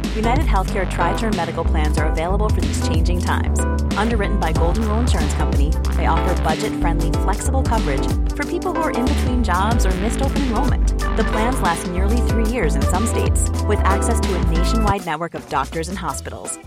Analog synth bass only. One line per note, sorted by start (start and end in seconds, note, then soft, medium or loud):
0.24 0.66 G1 loud
1.65 1.95 C2 medium
2.29 2.46 A1 medium
2.50 3.43 E2 loud
3.46 3.89 D2 loud
4.11 4.54 A1 medium
5.40 5.83 C2 loud
6.81 7.11 G1 medium
7.46 7.62 D2 medium
9.07 9.56 D2 medium
10.56 10.99 G1 loud
11.97 12.28 C2 medium
12.62 12.79 A1 loud
12.82 13.75 E2 loud
13.78 14.21 D2 loud
14.43 14.86 A1 medium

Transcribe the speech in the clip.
United Healthcare Tri Term Medical Plans are available for these changing times. Underwritten by Golden Rule Insurance Company, they offer budget friendly, flexible coverage for people who are in between jobs or missed open enrollment The plans last nearly three years in some states, with access to a nationwide network of doctors and hospitals.